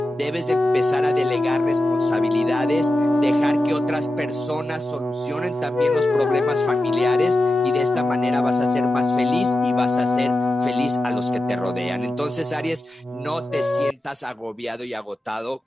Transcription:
duduk
Already playing: B2 G#4
0.49 F#4
1.36 E4
2.58 D4
5.76 B4
5.95 A4
6.11 G#4
6.27 F#4
6.42 A4
6.54 G#4
6.67 F#4
6.76 F#4
6.83 E4
7.00 F#4
7.95 B3
12.94 B2
13.51 C#5

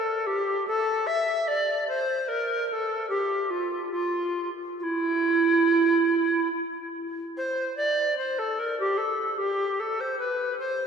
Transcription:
recorder
Already playing: A4
0.26 G4
0.67 A4
1.06 E5
1.47 D5
1.88 C5
2.28 A#4
2.67 A#4
2.72 A4
3.09 G4
3.50 F4
3.91 F4
4.79 E4 F4
7.37 C5
7.77 D5
8.17 C5
8.38 A4
8.59 A#4
8.79 G4
8.97 A4
9.38 G4
9.79 A4
10.00 C5
10.18 B4
10.59 C5

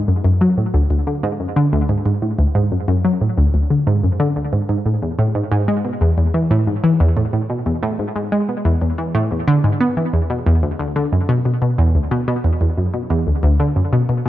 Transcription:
synth arpeggio sound
0.08 F#2
0.25 F#2
0.41 F#3
0.58 A2
0.74 D2
0.90 D2
1.07 D3
1.23 G#2
1.40 F#2
1.56 D3
1.73 D2
1.89 G#2
2.06 G#2
2.22 A2
2.39 D2
2.55 G#2
2.72 F#2
2.88 F#2
3.05 F#3
3.21 A2
3.38 D2
3.54 D2
3.70 D3
3.87 G#2
4.03 F#2
4.20 D3
4.36 D2
4.53 G#2
4.69 G#2
4.86 A2
5.02 E2
5.19 A2
5.35 G#2
5.52 G#2
5.68 G#3
5.85 B2
6.01 E2
6.18 E2
6.34 E3
6.51 A2
6.67 G#2
6.84 E3
7.00 E2
7.17 A2
7.33 A2
7.50 B2
7.66 E2
7.83 A2
7.99 G#2
8.16 G#2
8.32 G#3
8.49 B2
8.65 E2
8.82 E2
8.98 E3
9.15 A2
9.31 E2
9.48 D3
9.64 G#2
9.80 B3
9.97 E3
10.13 E2
10.30 B2
10.46 E2
10.63 D2
10.79 D2
10.96 D3
11.13 F#2
11.29 B2
11.45 B2
11.62 B2
11.78 E2
11.95 D2
12.11 B2
12.28 B2
12.44 E2
12.61 E2
12.77 F#2
12.94 B2
13.10 E2
13.27 D2
13.43 D2
13.60 D3
13.76 F#2
13.93 B2
14.09 B2

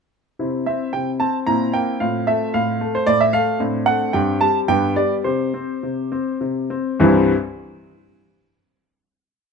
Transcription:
grand piano
0.39 C3 C4 E4
0.66 C4 E5
0.93 C3 G5
1.20 C4 A5
1.47 A#2 C4 E4 A#5
1.74 A#3 G5
2.00 A2 C4 F4 F5
2.27 A3 E5
2.54 A2 F5
2.81 A3
2.95 C5
3.07 A2 D5
3.21 E5
3.33 A3 F5
3.60 A2 C4 D4
3.86 A3 F#5
4.13 G2 C4 G4 G5
4.41 G3 A5
4.68 G2 B3 G4 G5
4.96 G3 D5
5.24 C3 C4 G4 C5
5.54 C4
5.83 C3
6.12 C4
6.41 C3
6.70 C4
6.99 C2 G2 E3 G3 C4 E4

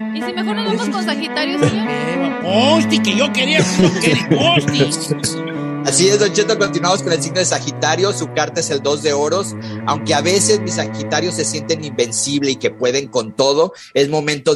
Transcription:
cello
Already playing: A3
0.21 B3
0.35 A3
0.51 G#3
0.65 F#3
0.81 G#3
0.95 A3
1.25 B3
1.41 C#4
1.54 D4
1.70 A3
1.86 B3
2.15 C#4
2.31 B3
2.45 A2 A3
3.07 G#3
3.37 F#3
3.98 E3
4.29 C#3
4.59 D3
4.91 E3
5.08 D3
5.23 E3
5.55 D3
5.90 C#3
6.23 E3
6.59 D3
6.96 C#3
7.34 B2
8.57 A2

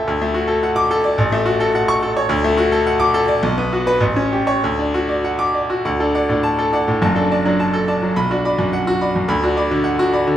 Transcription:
grand piano
0.07 D2
0.22 A3
0.34 F#4
0.48 A4
0.63 F#5
0.76 D6
0.91 A4
1.04 D5
1.18 A1
1.32 A3
1.46 F#4
1.60 A4
1.75 F#5
1.88 C#6
2.02 A4
2.17 C#5
2.29 D2
2.44 A3
2.57 F#4
2.72 A4
2.87 F#5
3.00 D6
3.14 A4
3.28 D5
3.43 B1
3.58 B3
3.73 F#4
3.87 B4
4.00 A1
4.16 C#4
4.32 G4
4.47 C#5
4.64 D2
4.79 D4
4.94 F#4
5.09 D5
5.24 F#5
5.39 D6
5.54 D5
5.70 F#4
5.85 D2 F#5
6.00 D4 A4
6.15 D5 F#5
6.29 A2 D4
6.43 A5
6.59 A4
6.73 D5 F#5
6.88 A2
7.02 F#1 F#2 A5
7.16 D4 A4
7.31 D5 A5
7.45 F#3 D4
7.60 A5
7.73 A4
7.88 D5 A5
8.02 F#3
8.16 B1 B5
8.31 D4 F#4
8.45 D5 B5
8.58 F#2 D4
8.73 F#5
8.87 F#4
9.01 D5 B5
9.16 F#2
9.28 D2 B5
9.43 D4 F#4
9.57 D5 B5
9.71 D3 D4
9.84 F#5
9.99 F#4
10.13 D5 B5
10.27 D3

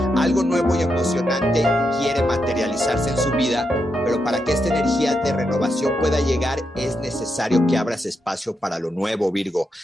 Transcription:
grand piano
Already playing: C2 D#4 F#4
0.13 C4
0.26 A#3 C4 D#4
0.52 A3 F4
0.64 F2 A3
0.90 F#4 A4 D#5
1.03 F#3 A3 D#4 F4
1.27 C#5
1.41 A#1 A#2 G#4 D#5
1.64 G#4 C#5 F5
1.78 G#3 A#3 C#4
2.04 F5
2.17 F1 F4 G#4 C5
2.42 G#4 D#5
2.54 G#3 A#3 C#4
2.70 E5
2.80 A4 C#5 F5
2.93 B1 D#3
3.18 C#5
3.31 A3 B3 C#4 D#4 D#5
3.57 F5
3.70 F#1 F#4 A4 C#5
3.94 F#4 A4 D#5
4.08 A3 B3 C#4 D#4
4.33 C#5
4.46 C2 G4 A#4 D#5
4.70 A#4 F5
4.84 A#3 C4 D#4
5.10 A#4 F5
5.22 G1
5.48 D#4 G4 C5
5.59 A#3 C4 D#4
5.85 G#4 A#4 C#5
5.98 D#2 D#3
6.35 G#3 C#4 D#4
6.75 A#1
7.13 G#3 C#4 D#4
7.50 G#2 F3 A#3 C4 G#4

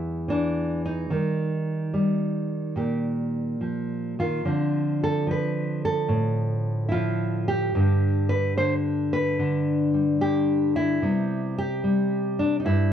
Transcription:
nylon-string guitar
Already playing: E2 G3 B3 E4
0.28 E3 D4
0.85 D#4
1.10 D#3 G3
1.94 G3
2.76 A#2 G4
3.61 F3
4.19 D#3 F4
4.45 D3 F3 C4 D4
5.03 A4
5.27 F3
5.31 B4
5.85 A4
6.09 A2
6.89 F3 E4 F4
7.48 G4
7.75 G2 D3 G3 D4
8.29 B4
8.57 D3 C5
9.13 B4
9.39 D3 D4
9.94 G3
10.21 D3 G4
10.76 E4
11.02 C3 G3 B3
11.58 G4
11.84 G3
12.39 D4
12.60 D#4
12.65 G2 E4

